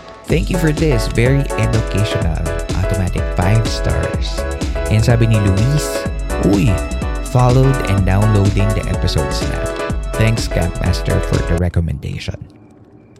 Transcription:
0.30 F#1 E5 E6, kick, closed hi-hat, crash, shaker
0.43 closed hi-hat
0.54 F#1 C#4 F#4 A4 C#5, open hi-hat, shaker
0.67 closed hi-hat, shaker
0.77 F#1, kick, snare, closed hi-hat, shaker
0.91 C#4 F#4 A4 E5 C#6, shaker
1.02 open hi-hat, shaker
1.15 F#1, closed hi-hat, shaker
1.26 C#4 F#4 A4 C#5, kick, closed hi-hat, shaker
1.40 shaker
1.50 C#4 F#4 A4 C#5, open hi-hat, shaker
1.63 A1, cross-stick, closed hi-hat, shaker
1.73 E4 G#4 B4 D5, kick, snare, closed hi-hat, shaker
1.87 closed hi-hat
1.98 E4, open hi-hat, shaker
2.11 E4 G#4 B4 D5, closed hi-hat, shaker
2.22 E1, kick, closed hi-hat, shaker
2.35 closed hi-hat
2.46 E1 E4 G#4 B4 D5, open hi-hat, shaker
2.52 B4
2.59 F#5, closed hi-hat, shaker
2.69 E1, kick, snare, closed hi-hat, shaker
2.83 E4 G#4 B4 E5 G#5, shaker
2.94 open hi-hat, shaker
3.07 E1, closed hi-hat, shaker
3.18 E4 G#4 B4 D5, kick, closed hi-hat, shaker
3.31 shaker
3.42 E1 E4 G#4 B4 D5, open hi-hat, shaker
3.55 cross-stick, closed hi-hat, shaker
3.65 E4 G#4 B4 C#5, kick, snare, closed hi-hat, shaker
3.79 closed hi-hat
3.90 C#2 C#4, open hi-hat, shaker
4.01 E4 G#4 B4 C#5, closed hi-hat, shaker
4.14 C#2, kick, closed hi-hat, shaker
4.27 closed hi-hat
4.38 C#2 E4 G#4 B4 C#5 E5, open hi-hat, shaker
4.51 closed hi-hat, shaker
4.61 C#2, kick, snare, closed hi-hat, shaker
4.75 E4 G#4 B4 E5, shaker
4.86 open hi-hat, shaker
4.99 C#2, closed hi-hat, shaker
5.10 E4 G#4 B4 C#5, kick, closed hi-hat, shaker
5.23 shaker
5.34 E4 G#4 B4 C#5, open hi-hat, shaker
5.47 E2, cross-stick, closed hi-hat, shaker
5.57 E4 G#4 B4 C#5, kick, snare, closed hi-hat, shaker
5.71 closed hi-hat
5.82 open hi-hat, shaker
5.95 E4 G#4 B4 C#5, closed hi-hat, shaker
6.06 B1 B3, kick, closed hi-hat, shaker
6.19 closed hi-hat
6.27 B1 D4 F#4 B4 D5, open hi-hat, shaker
6.43 closed hi-hat, shaker
6.53 B1, kick, snare, closed hi-hat, shaker
6.67 D4 F#4 B4 E5, closed hi-hat, shaker
6.78 open hi-hat, shaker
6.91 B1, closed hi-hat, shaker
7.02 D4 F#4 B4 D5, kick, closed hi-hat, shaker
7.15 closed hi-hat, shaker
7.26 open hi-hat, shaker
7.39 F#1, cross-stick, closed hi-hat, shaker
7.49 kick, snare, closed hi-hat, shaker
7.63 D4 F#4 B4 D5, closed hi-hat
7.74 open hi-hat, shaker
7.87 closed hi-hat, shaker
7.98 F#1, kick, closed hi-hat, shaker
8.11 closed hi-hat
8.22 F#1 C#4 F#4 A4 C#5, open hi-hat, shaker
8.35 closed hi-hat, shaker
8.45 F#1, kick, snare, closed hi-hat, shaker
8.59 C#4 F#4 A4 E5, shaker
8.65 C#6
8.70 open hi-hat, shaker
8.83 F#1, closed hi-hat, shaker
8.94 C#4 F#4 A4 C#5, kick, closed hi-hat, shaker
9.08 shaker
9.18 C#4 F#4 A4 C#5, open hi-hat, shaker
9.31 A1, cross-stick, closed hi-hat, shaker
9.41 E4 G#4 B4 D5, kick, snare, closed hi-hat, shaker
9.55 closed hi-hat
9.66 E4, open hi-hat, shaker
9.79 E4 G#4 B4 D5, closed hi-hat, shaker
9.86 E1 F#5, kick, closed hi-hat, shaker
9.91 G#5
10.03 closed hi-hat
10.08 B4
10.14 E1 E4 G#4 B4 D5, open hi-hat, shaker
10.27 closed hi-hat, shaker
10.37 E1, kick, snare, closed hi-hat, shaker
10.51 E4 G#4 B4 E5, shaker
10.62 open hi-hat, shaker
10.75 E1, closed hi-hat, shaker
10.86 E4 G#4 B4 D5, kick, closed hi-hat, shaker
11.00 shaker
11.10 E1 E4 G#4 B4 D5, open hi-hat, shaker
11.23 cross-stick, closed hi-hat, shaker
11.33 E4 G#4 B4 C#5, kick, snare, closed hi-hat, shaker
11.47 closed hi-hat

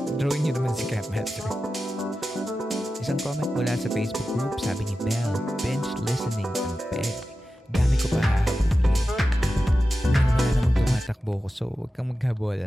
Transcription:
0.06 A3 C4 E4 G4 B4 E5 E6, shaker
0.20 shaker
0.31 C4 G4 A4 B4, open hi-hat, shaker
0.43 A3 C4 E4 G4 B4, shaker
0.55 G3 G4, shaker
0.68 C4 G4 A4 B4, shaker
0.78 A3 C4 E4 G4 B4, open hi-hat, shaker
0.92 shaker
1.03 shaker
1.15 A3 C4 E4 G4 B4, shaker
1.27 open hi-hat, shaker
1.40 A3 A4, shaker
1.50 G3 B3 D4 F#4 B4, muted clean electric guitar stroke, shaker
1.64 C4 G4 A4 B4, shaker
1.74 F#4 G4 B4, open hi-hat, shaker
1.88 shaker
1.98 G3 B3 D4 F#4 B4, shaker
2.12 shaker
2.22 F#4 G4 B4, open hi-hat, shaker
2.35 G3 B3 D4 F#4 B4, shaker
2.47 A3 A4, shaker
2.59 F#4 G4 B4, shaker
2.70 G3 B3 D4 F#4 B4, open hi-hat, shaker
2.84 shaker
2.95 shaker
3.07 F#3 C4 D4 E4 B4, shaker
3.19 open hi-hat, shaker
3.32 shaker
3.42 F#3 C4 D4 E4 B4, muted clean electric guitar stroke, shaker
3.56 C4 D4 E4 F#4 B4, shaker
3.67 open hi-hat, shaker
3.80 muted clean electric guitar stroke, shaker
3.90 A3 C4 E4 G4 B4, shaker
4.04 shaker
4.14 C4 G4 A4 B4, open hi-hat, shaker
4.28 A3 C4 E4 G4 B4, shaker
4.39 G3 G4, shaker
4.52 C4 G4 A4 B4, shaker
4.62 A3 C4 E4 G4 B4, open hi-hat, shaker
4.76 shaker
4.87 shaker
4.99 A3 C4 E4 G4 B4, shaker
5.11 open hi-hat, shaker
5.24 D3 D4, shaker
5.34 G3 B3 D4 F#4 B4, muted clean electric guitar stroke, shaker
5.47 C4 G4 A4 B4, shaker
5.58 F#4 G4 B4, open hi-hat, shaker
5.73 shaker
5.82 G3 B3 D4 F#4 B4, shaker
5.97 shaker
6.06 F#4 G4 A4, open hi-hat, shaker
6.19 G3 B3 D4 F#4 B4, shaker
6.31 shaker
6.44 F#4 G4 B4, shaker
6.54 G3 B3 D4 F#4 B4, open hi-hat, shaker
6.69 shaker
6.79 E4 F#4 B4 C5 D5, shaker
6.91 F#3 C4 D4 E4 B4, shaker
7.03 open hi-hat, shaker
7.17 shaker
7.74 A1 A3 C4 E4 G4 A4 B4 A5 G6, kick, crash, shaker
7.89 shaker
7.99 open hi-hat, shaker
8.11 E2 A3 C4 E4 G4 B4, shaker
8.23 G3 G4, kick, clap, shaker
8.36 shaker
8.47 A3 C4 E4 G4 A4 B4, finger snap, open hi-hat, shaker
8.60 A1, shaker
8.71 A1, muted clean electric guitar stroke, kick, shaker
8.84 A1 A3 C4 E4 G4 A4 B4, shaker
8.95 open hi-hat, shaker
9.08 A3 A4, shaker
9.19 G3 B3 D4 F#4 B4, muted clean electric guitar stroke, kick, clap, shaker
9.32 finger snap, muted clean electric guitar stroke, shaker
9.43 G1 D4 F#4 G4 B4, finger snap, open hi-hat, shaker
9.56 G1, shaker
9.67 G1 G3 B3 D4 F#4 B4, kick, shaker
9.80 shaker
9.91 open hi-hat, shaker
10.04 D2 G3 B3 D4 F#4 B4, shaker
10.15 A3 A4, kick, clap, shaker
10.28 shaker
10.39 G3 B3 D4 F#4 G4 B4, open hi-hat, shaker
10.52 G1, shaker
10.63 C3, muted clean electric guitar stroke, kick, shaker
10.75 G2 F#3 C4 D4 E4 F#4 B4, shaker
10.87 C3, open hi-hat, shaker
11.01 shaker

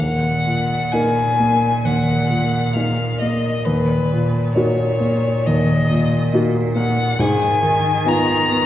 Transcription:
0.00 D#2 A#2 F#5
0.46 A#2
0.92 A#3 D#4 A#4 G#5
1.40 A#3
1.85 D#2 F#5
2.30 A#2
2.74 A#3 D#4 A#4 F5
3.21 A#3 D#5
3.65 D#2 A#2 B4
4.12 A#2
4.55 A#3 D#4 F#4 C#5
5.01 A#3
5.46 D#2 D#5
5.90 A#2
6.33 A#3 D#4 F#4
6.75 A#3 F#5
7.19 G#2 D#3 G#5
7.63 D#3
8.05 B3 D#4 F4 A#5
8.51 B3

